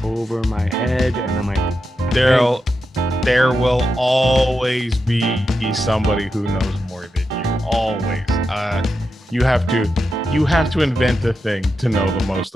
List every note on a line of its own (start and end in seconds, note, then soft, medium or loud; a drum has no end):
0.02 muted clean electric guitar stroke soft
0.02 closed hi-hat soft
0.16 open hi-hat medium
0.30 muted clean electric guitar stroke soft
0.30 closed hi-hat soft
0.44 muted fingered electric bass stroke soft
0.44 muted clean electric guitar stroke soft
0.44 kick medium
0.44 closed hi-hat medium
0.57 0.67 F2 medium
0.57 muted clean electric guitar stroke soft
0.57 closed hi-hat soft
0.72 0.87 A3 medium
0.72 0.86 C4 medium
0.72 0.86 E4 medium
0.72 0.85 A4 loud
0.72 closed hi-hat medium
0.86 0.95 E2 medium
0.86 muted clean electric guitar stroke soft
0.86 closed hi-hat soft
0.99 1.10 F2 medium
0.99 muted clean electric guitar stroke soft
0.99 kick loud
0.99 snare loud
1.14 1.26 A3 medium
1.14 1.27 C4 medium
1.14 1.28 E4 medium
1.14 1.27 A4 medium
1.14 closed hi-hat soft
1.27 1.38 F1 medium
1.27 1.39 F3 medium
1.27 1.40 C4 medium
1.27 1.40 D#4 medium
1.27 1.40 A4 medium
1.27 open hi-hat medium
1.43 1.52 G1 medium
1.43 closed hi-hat soft
1.55 1.75 F1 medium
1.55 1.71 F3 medium
1.55 1.71 C4 medium
1.55 1.71 D#4 loud
1.55 1.70 A4 loud
1.55 kick loud
1.55 closed hi-hat medium
1.71 muted clean electric guitar stroke soft
1.71 closed hi-hat soft
1.84 muted clean electric guitar stroke soft
1.84 closed hi-hat medium
1.98 2.08 F1 loud
1.98 2.10 F3 soft
1.98 2.10 C4 soft
1.98 2.10 D#4 soft
1.98 2.09 C5 medium
1.98 closed hi-hat soft
2.11 2.31 G1 medium
2.11 muted clean electric guitar stroke soft
2.11 kick medium
2.11 snare loud
2.27 muted clean electric guitar stroke medium
2.27 closed hi-hat soft
2.39 open hi-hat medium
2.53 muted clean electric guitar stroke soft
2.53 closed hi-hat soft
2.66 muted clean electric guitar stroke soft
2.66 kick loud
2.66 closed hi-hat medium
2.81 muted clean electric guitar stroke soft
2.81 closed hi-hat soft
2.95 3.16 F1 medium
2.95 3.11 F3 medium
2.95 3.11 C4 medium
2.95 3.11 D#4 medium
2.95 3.10 A4 medium
2.95 closed hi-hat medium
3.10 3.22 F3 medium
3.10 3.22 C4 medium
3.10 3.22 D#4 medium
3.10 3.21 A4 medium
3.10 closed hi-hat soft
3.23 muted clean electric guitar stroke soft
3.23 kick loud
3.23 snare loud
3.37 3.51 F3 medium
3.37 3.53 C4 medium
3.37 3.54 D#4 medium
3.37 3.54 C5 medium
3.37 closed hi-hat soft
3.51 3.91 A#1 medium
3.51 3.64 F3 medium
3.51 3.64 A#3 medium
3.51 3.65 D4 medium
3.51 3.65 G4 medium
3.51 open hi-hat medium
3.66 muted clean electric guitar stroke soft
3.66 closed hi-hat soft
3.79 3.95 F3 medium
3.79 3.95 A#3 medium
3.79 3.94 D4 medium
3.79 3.93 G4 medium
3.79 kick loud
3.79 closed hi-hat medium
3.94 muted clean electric guitar stroke medium
3.94 closed hi-hat soft
4.07 muted clean electric guitar stroke soft
4.07 closed hi-hat medium
4.22 4.33 A#1 loud
4.22 4.34 F3 soft
4.22 4.34 A#3 soft
4.22 4.33 D4 medium
4.22 4.33 G4 medium
4.22 closed hi-hat soft
4.36 4.56 A#1 medium
4.36 muted clean electric guitar stroke soft
4.36 kick loud
4.36 snare loud
4.51 muted clean electric guitar stroke soft
4.51 closed hi-hat soft
4.64 open hi-hat medium
4.79 muted clean electric guitar stroke soft
4.79 closed hi-hat soft
4.92 muted clean electric guitar stroke soft
4.92 muted fingered electric bass stroke soft
4.92 kick loud
4.92 closed hi-hat medium
5.07 5.16 A#2 medium
5.07 muted clean electric guitar stroke soft
5.07 closed hi-hat soft
5.20 5.36 F3 medium
5.20 5.36 A#3 medium
5.20 5.36 D4 medium
5.20 5.35 G4 medium
5.20 snare soft
5.20 closed hi-hat medium
5.36 5.45 G2 medium
5.36 muted clean electric guitar stroke soft
5.36 closed hi-hat soft
5.48 5.58 A#2 medium
5.48 muted clean electric guitar stroke soft
5.48 kick loud
5.48 snare loud
5.63 5.76 F3 medium
5.63 5.76 A#3 medium
5.63 5.77 D4 medium
5.63 5.77 G4 medium
5.63 closed hi-hat soft
5.77 5.92 G1 medium
5.77 5.88 F3 medium
5.77 5.89 A#3 medium
5.77 5.89 D4 medium
5.77 5.89 G4 medium
5.77 open hi-hat medium
5.92 6.04 F1 medium
5.92 muted clean electric guitar stroke soft
5.92 closed hi-hat soft
6.03 6.24 G1 medium
6.03 6.19 F3 medium
6.03 6.18 A#3 medium
6.03 6.19 D4 loud
6.03 6.18 G4 loud
6.03 kick loud
6.03 closed hi-hat medium
6.19 muted clean electric guitar stroke soft
6.19 closed hi-hat soft
6.32 muted clean electric guitar stroke soft
6.32 closed hi-hat medium
6.46 6.56 G1 loud
6.46 6.58 F3 soft
6.46 6.58 A#3 soft
6.46 6.57 D4 medium
6.46 6.57 A4 medium
6.46 closed hi-hat soft
6.61 6.80 G1 medium
6.61 kick loud
6.61 snare loud
6.75 muted clean electric guitar stroke medium
6.75 closed hi-hat soft
6.88 open hi-hat medium
7.02 muted clean electric guitar stroke soft
7.02 closed hi-hat soft
7.16 muted clean electric guitar stroke soft
7.16 kick loud
7.16 closed hi-hat medium
7.30 7.42 F3 medium
7.30 7.42 A#3 medium
7.30 7.42 D4 medium
7.30 7.41 G4 medium
7.30 closed hi-hat soft
7.43 7.64 A1 medium
7.43 7.59 F3 medium
7.43 7.58 A#3 medium
7.43 7.59 D4 medium
7.43 7.57 G4 medium
7.43 closed hi-hat medium
7.58 muted clean electric guitar stroke soft
7.58 closed hi-hat soft
7.72 muted clean electric guitar stroke soft
7.72 kick loud
7.72 snare loud
7.86 8.01 F3 medium
7.86 8.01 A#3 medium
7.86 8.01 D4 medium
7.86 8.01 A4 medium
7.86 closed hi-hat soft
7.99 8.20 G1 medium
7.99 8.13 F3 medium
7.99 8.13 A#3 medium
7.99 8.13 D4 medium
7.99 8.14 G4 medium
7.99 open hi-hat medium
8.15 muted clean electric guitar stroke soft
8.15 closed hi-hat soft
8.28 8.48 F1 loud
8.28 8.44 A3 medium
8.28 8.44 C4 medium
8.28 8.44 E4 medium
8.28 8.44 A4 medium
8.28 kick loud
8.28 closed hi-hat medium
8.43 muted clean electric guitar stroke soft
8.43 closed hi-hat medium
8.56 muted clean electric guitar stroke soft
8.56 closed hi-hat medium
8.71 8.80 F1 loud
8.71 8.83 A3 soft
8.71 8.83 C4 soft
8.71 8.83 E4 medium
8.71 8.82 A4 soft
8.71 closed hi-hat soft
8.84 9.04 A1 medium
8.84 muted clean electric guitar stroke soft
8.84 kick loud
8.84 snare loud
9.00 muted clean electric guitar stroke soft
9.00 closed hi-hat soft
9.12 open hi-hat medium
9.27 muted clean electric guitar stroke soft
9.27 closed hi-hat soft
9.40 muted fingered electric bass stroke soft
9.40 muted clean electric guitar stroke soft
9.40 kick loud
9.40 closed hi-hat medium
9.54 9.64 F2 medium
9.54 muted clean electric guitar stroke soft
9.54 closed hi-hat soft
9.68 9.83 A3 medium
9.68 9.84 C4 medium
9.68 9.84 E4 medium
9.68 9.83 A4 medium
9.68 snare soft
9.68 closed hi-hat medium
9.83 9.92 E2 medium
9.83 muted clean electric guitar stroke soft
9.83 closed hi-hat soft
9.96 10.07 F2 medium
9.96 muted clean electric guitar stroke soft
9.96 kick loud
9.96 snare loud
10.11 10.25 A3 medium
10.11 10.25 C4 medium
10.11 10.25 E4 medium
10.11 10.25 A4 medium
10.11 closed hi-hat soft
10.24 10.35 F1 medium
10.24 10.37 F3 medium
10.24 10.37 C4 medium
10.24 10.37 D#4 medium
10.24 10.37 A4 medium
10.24 open hi-hat medium
10.39 10.49 G1 medium
10.39 muted clean electric guitar stroke soft
10.39 closed hi-hat soft
10.52 10.82 F1 loud
10.52 10.68 F3 medium
10.52 10.68 C4 medium
10.52 10.68 D#4 medium
10.52 10.67 A4 medium
10.52 kick loud
10.52 closed hi-hat medium
10.67 closed hi-hat soft
10.80 muted clean electric guitar stroke soft
10.80 closed hi-hat medium
10.96 11.05 F1 loud
10.96 11.06 F3 soft
10.96 11.07 C4 medium
10.96 11.06 D#4 medium
10.96 11.06 C5 medium
10.96 closed hi-hat soft
11.08 11.28 G1 medium
11.08 muted clean electric guitar stroke soft
11.08 kick loud
11.08 snare loud
11.23 muted clean electric guitar stroke medium
11.23 closed hi-hat soft
11.35 open hi-hat medium
11.50 muted clean electric guitar stroke soft
11.50 closed hi-hat soft
11.63 muted clean electric guitar stroke soft
11.63 kick loud
11.63 closed hi-hat medium
11.79 muted clean electric guitar stroke soft
11.79 closed hi-hat soft
11.92 12.11 F1 medium
11.92 12.08 F3 medium
11.92 12.07 C4 medium
11.92 12.07 D#4 medium
11.92 12.06 A4 medium
11.92 closed hi-hat medium
12.07 12.18 F3 medium
12.07 12.18 C4 medium
12.07 12.18 D#4 medium
12.07 12.17 A4 medium
12.07 closed hi-hat medium
12.20 kick loud
12.20 snare loud
12.34 12.44 F3 medium
12.34 12.44 C4 medium
12.34 12.44 D#4 medium
12.34 12.44 C5 medium
12.34 closed hi-hat soft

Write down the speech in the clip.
over my head and i'm like there'll there will always be somebody who knows more than you always. Uh you have to you have to invent a thing to know the most